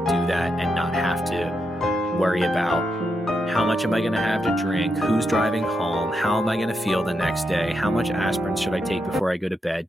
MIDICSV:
0, 0, Header, 1, 2, 480
1, 0, Start_track
1, 0, Key_signature, -3, "major"
1, 0, Tempo, 587084
1, 50, Time_signature, 6, 3, 24, 8
1, 4370, Tempo, 609756
1, 5330, Tempo, 642398
1, 7296, End_track
2, 0, Start_track
2, 0, Title_t, "Grand piano"
2, 0, Program_c, 0, 0
2, 0, Control_c, 0, 64, 127
2, 48, Note_on_c, 0, 80, 78
2, 60, Note_on_c, 0, 68, 59
2, 61, Note_on_c, 0, 41, 61
2, 61, Note_on_c, 0, 77, 60
2, 62, Control_c, 0, 64, 0
2, 191, Control_c, 0, 64, 127
2, 308, Note_on_c, 0, 48, 45
2, 496, Note_off_c, 0, 68, 0
2, 497, Note_off_c, 0, 77, 0
2, 523, Note_off_c, 0, 80, 0
2, 525, Note_on_c, 0, 79, 72
2, 536, Note_on_c, 0, 67, 58
2, 537, Note_on_c, 0, 56, 46
2, 677, Note_off_c, 0, 48, 0
2, 751, Note_off_c, 0, 67, 0
2, 761, Note_off_c, 0, 79, 0
2, 765, Note_on_c, 0, 80, 77
2, 772, Note_on_c, 0, 77, 57
2, 777, Note_on_c, 0, 68, 59
2, 779, Note_on_c, 0, 60, 50
2, 910, Note_off_c, 0, 56, 0
2, 1003, Note_on_c, 0, 63, 50
2, 1153, Note_off_c, 0, 60, 0
2, 1250, Note_on_c, 0, 60, 46
2, 1387, Note_off_c, 0, 63, 0
2, 1454, Note_off_c, 0, 41, 0
2, 1455, Note_off_c, 0, 77, 0
2, 1457, Note_off_c, 0, 68, 0
2, 1479, Note_on_c, 0, 84, 83
2, 1483, Note_off_c, 0, 80, 0
2, 1487, Note_off_c, 0, 60, 0
2, 1492, Note_on_c, 0, 44, 62
2, 1494, Note_on_c, 0, 72, 64
2, 1495, Note_on_c, 0, 80, 65
2, 1498, Control_c, 0, 64, 0
2, 1639, Control_c, 0, 64, 127
2, 1736, Note_on_c, 0, 53, 47
2, 1944, Note_off_c, 0, 72, 0
2, 1944, Note_off_c, 0, 80, 0
2, 1969, Note_off_c, 0, 84, 0
2, 1974, Note_on_c, 0, 91, 82
2, 1977, Note_on_c, 0, 60, 47
2, 1981, Note_on_c, 0, 65, 51
2, 1982, Note_on_c, 0, 79, 64
2, 2125, Note_off_c, 0, 53, 0
2, 2197, Note_off_c, 0, 60, 0
2, 2199, Note_off_c, 0, 65, 0
2, 2201, Note_off_c, 0, 44, 0
2, 2206, Note_on_c, 0, 77, 56
2, 2207, Note_off_c, 0, 79, 0
2, 2207, Note_on_c, 0, 89, 71
2, 2208, Note_on_c, 0, 84, 57
2, 2212, Note_on_c, 0, 45, 63
2, 2220, Note_off_c, 0, 91, 0
2, 2233, Control_c, 0, 64, 0
2, 2362, Control_c, 0, 64, 127
2, 2456, Note_on_c, 0, 53, 51
2, 2657, Note_off_c, 0, 77, 0
2, 2659, Note_off_c, 0, 84, 0
2, 2677, Note_on_c, 0, 87, 78
2, 2684, Note_on_c, 0, 60, 45
2, 2687, Note_on_c, 0, 75, 59
2, 2691, Note_off_c, 0, 89, 0
2, 2695, Note_on_c, 0, 65, 45
2, 2835, Note_off_c, 0, 53, 0
2, 2901, Note_off_c, 0, 60, 0
2, 2907, Note_off_c, 0, 45, 0
2, 2907, Note_off_c, 0, 65, 0
2, 2907, Note_on_c, 0, 86, 88
2, 2910, Note_off_c, 0, 75, 0
2, 2918, Note_on_c, 0, 82, 65
2, 2921, Note_on_c, 0, 44, 63
2, 2921, Note_on_c, 0, 74, 66
2, 2922, Note_off_c, 0, 87, 0
2, 2947, Control_c, 0, 64, 0
2, 3080, Control_c, 0, 64, 127
2, 3170, Note_on_c, 0, 53, 44
2, 3367, Note_off_c, 0, 82, 0
2, 3368, Note_off_c, 0, 74, 0
2, 3394, Note_off_c, 0, 86, 0
2, 3404, Note_on_c, 0, 91, 80
2, 3413, Note_on_c, 0, 58, 47
2, 3415, Note_on_c, 0, 65, 50
2, 3415, Note_on_c, 0, 79, 62
2, 3549, Note_off_c, 0, 53, 0
2, 3616, Note_off_c, 0, 44, 0
2, 3623, Note_off_c, 0, 58, 0
2, 3624, Note_off_c, 0, 65, 0
2, 3631, Note_off_c, 0, 79, 0
2, 3640, Note_on_c, 0, 89, 66
2, 3642, Note_off_c, 0, 91, 0
2, 3652, Note_on_c, 0, 77, 54
2, 3654, Note_on_c, 0, 43, 57
2, 3657, Control_c, 0, 64, 0
2, 3793, Control_c, 0, 64, 127
2, 3871, Note_on_c, 0, 51, 46
2, 4095, Note_off_c, 0, 77, 0
2, 4101, Note_on_c, 0, 87, 75
2, 4106, Note_on_c, 0, 58, 43
2, 4107, Note_on_c, 0, 75, 57
2, 4109, Note_on_c, 0, 67, 45
2, 4122, Note_off_c, 0, 89, 0
2, 4266, Note_off_c, 0, 51, 0
2, 4336, Note_off_c, 0, 58, 0
2, 4338, Note_off_c, 0, 67, 0
2, 4344, Note_off_c, 0, 75, 0
2, 4354, Note_off_c, 0, 43, 0
2, 4356, Note_on_c, 0, 86, 85
2, 4359, Note_off_c, 0, 87, 0
2, 4365, Note_on_c, 0, 44, 59
2, 4365, Note_on_c, 0, 80, 67
2, 4368, Note_on_c, 0, 74, 62
2, 4383, Control_c, 0, 64, 0
2, 4535, Control_c, 0, 64, 127
2, 4590, Note_on_c, 0, 84, 59
2, 4592, Note_off_c, 0, 80, 0
2, 4594, Note_off_c, 0, 74, 0
2, 4597, Note_on_c, 0, 56, 42
2, 4599, Note_on_c, 0, 72, 48
2, 4605, Note_off_c, 0, 86, 0
2, 4827, Note_off_c, 0, 56, 0
2, 4829, Note_off_c, 0, 72, 0
2, 4832, Note_on_c, 0, 70, 52
2, 4833, Note_on_c, 0, 82, 72
2, 4834, Note_on_c, 0, 67, 44
2, 4838, Note_on_c, 0, 56, 39
2, 4842, Note_off_c, 0, 84, 0
2, 5056, Note_off_c, 0, 67, 0
2, 5059, Note_off_c, 0, 56, 0
2, 5063, Note_off_c, 0, 70, 0
2, 5066, Note_off_c, 0, 44, 0
2, 5075, Note_on_c, 0, 84, 67
2, 5081, Note_off_c, 0, 82, 0
2, 5083, Note_on_c, 0, 46, 52
2, 5083, Note_on_c, 0, 72, 54
2, 5088, Note_on_c, 0, 80, 54
2, 5107, Control_c, 0, 64, 0
2, 5220, Control_c, 0, 64, 127
2, 5321, Note_on_c, 0, 56, 41
2, 5536, Note_off_c, 0, 72, 0
2, 5538, Note_off_c, 0, 80, 0
2, 5562, Note_off_c, 0, 84, 0
2, 5563, Note_off_c, 0, 56, 0
2, 5565, Note_on_c, 0, 86, 67
2, 5574, Note_on_c, 0, 56, 38
2, 5574, Note_on_c, 0, 67, 39
2, 5577, Note_on_c, 0, 74, 48
2, 5789, Note_off_c, 0, 46, 0
2, 5792, Note_off_c, 0, 56, 0
2, 5792, Note_off_c, 0, 67, 0
2, 5801, Note_off_c, 0, 74, 0
2, 5811, Note_on_c, 0, 87, 66
2, 5812, Note_off_c, 0, 86, 0
2, 5822, Note_on_c, 0, 39, 52
2, 5822, Note_on_c, 0, 82, 47
2, 5826, Note_on_c, 0, 75, 50
2, 5828, Control_c, 0, 64, 0
2, 5954, Control_c, 0, 64, 127
2, 6074, Note_on_c, 0, 46, 35
2, 6284, Note_on_c, 0, 53, 58
2, 6292, Note_on_c, 0, 51, 38
2, 6454, Note_off_c, 0, 46, 0
2, 6534, Note_off_c, 0, 53, 0
2, 6535, Note_on_c, 0, 55, 53
2, 6584, Note_on_c, 0, 53, 46
2, 6614, Note_off_c, 0, 55, 0
2, 6626, Note_on_c, 0, 55, 54
2, 6647, Note_off_c, 0, 53, 0
2, 6682, Note_off_c, 0, 51, 0
2, 6766, Note_on_c, 0, 67, 39
2, 6996, Note_off_c, 0, 82, 0
2, 6998, Note_off_c, 0, 75, 0
2, 7008, Note_off_c, 0, 55, 0
2, 7014, Note_on_c, 0, 58, 60
2, 7020, Note_off_c, 0, 87, 0
2, 7023, Note_on_c, 0, 55, 37
2, 7154, Note_off_c, 0, 67, 0
2, 7228, Note_off_c, 0, 39, 0
2, 7250, Note_off_c, 0, 58, 0
2, 7251, Note_on_c, 0, 60, 82
2, 7254, Note_off_c, 0, 55, 0
2, 7255, Note_on_c, 0, 63, 42
2, 7255, Note_on_c, 0, 67, 44
2, 7261, Note_on_c, 0, 39, 51
2, 7261, Note_on_c, 0, 70, 42
2, 7267, Control_c, 0, 64, 0
2, 7296, Note_off_c, 0, 39, 0
2, 7296, Note_off_c, 0, 60, 0
2, 7296, Note_off_c, 0, 63, 0
2, 7296, Note_off_c, 0, 67, 0
2, 7296, Note_off_c, 0, 70, 0
2, 7296, End_track
0, 0, End_of_file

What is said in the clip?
do that and not have to worry about how much am I going to have to drink? Who's driving home? How am I going to feel the next day? How much aspirin should I take before I go to bed?